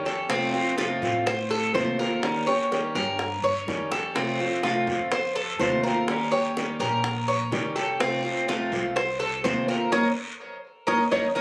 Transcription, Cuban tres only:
0.06 A4
0.30 C4
0.78 F4
1.26 C5
1.51 A4
1.75 C5
1.99 A#4
2.47 C#5
2.95 A#4
3.44 C#5
3.91 A4
4.16 C4
4.63 F4
5.12 C5
5.36 A4
5.60 C5
5.83 A#4
6.32 C#5
6.80 A#4
7.28 C#5
7.76 A4
8.00 C4
8.48 F4
8.96 C5
9.20 A4
9.44 C5
9.68 A#4
9.92 A#4 C#5 D#5
10.87 A#4 C#5 D#5
11.11 A#4 C#5 D#5
11.35 A#4 C#5 D#5

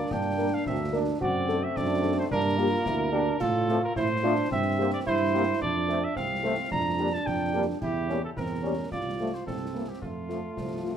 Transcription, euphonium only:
0.11 D4
0.67 C4
0.94 D4
1.20 F#4
1.75 D4
2.30 D4
2.58 F4
2.86 E4
3.12 D4
3.40 F4
3.96 E4
4.23 D4
4.50 C4
5.06 E4
5.61 D4
6.16 C4
6.71 D4
7.81 E4
8.37 C4
8.64 C#4
8.92 F4
9.46 C4
10.02 A3

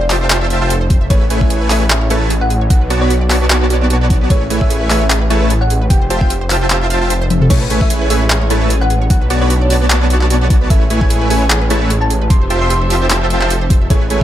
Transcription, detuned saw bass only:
Already playing: F1
1.10 A1
2.70 B1
4.30 A1
5.90 F1
7.50 A1
9.10 B1
10.70 A1
12.30 F1
13.90 A1

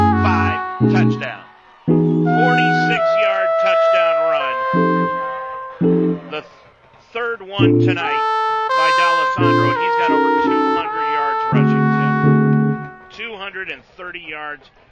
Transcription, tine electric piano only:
Already playing: F#2 A3 C#4 E4 G#4
0.80 B2 A3 C#4 D#4 F#4 G#4
1.88 E3 B3 D#4 F#4 G#4
4.73 F3 C4 D#4 G4 A4
5.81 F3 C4 D#4 G4 A4
7.59 A#2 C4 D4 F4 A4
9.38 A#2 C4 D4 F4 A4
10.09 C#4 D#4 F#4 A4
10.44 C#4 D#4 F#4 A4
11.52 D3 A3 C4 F#4 G#4
12.23 D3 A3 C4 F#4 G#4

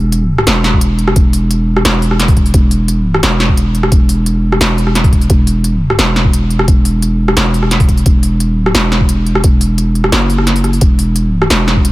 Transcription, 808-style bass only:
Already playing: E1
0.47 E1
1.16 E1
1.85 E1
2.54 E1
3.23 E1
3.92 E1
4.61 E1
5.30 E1
5.99 E1
6.68 E1
7.37 E1
8.06 E1
8.54 D#1
8.75 E1
9.44 E1
10.12 F#1
10.82 E1
11.51 E1

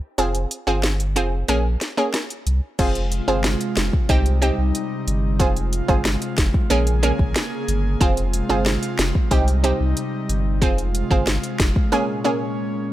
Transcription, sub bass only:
0.18 F1
0.67 G1
1.16 F1
1.49 A#1
2.46 C2
2.79 F1
3.28 G1
3.77 F1
4.09 C2
4.58 C2
5.07 G1
5.40 F1
5.89 G1
6.38 F1
6.70 A#1
7.19 A#1
7.68 G1
8.01 F1
8.50 G1
8.99 F1
9.31 C2
9.80 C2
10.29 G1
10.62 F1
11.11 G1
11.60 F1

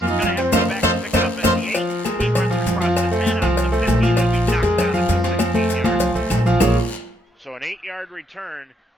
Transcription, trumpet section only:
0.09 D#4 D#5
0.24 F4 F5
0.40 C4 C5
0.54 F4 A4 C5
0.83 F4 A4 C5
1.15 F4 A4 C5
1.44 F4 A4 C5

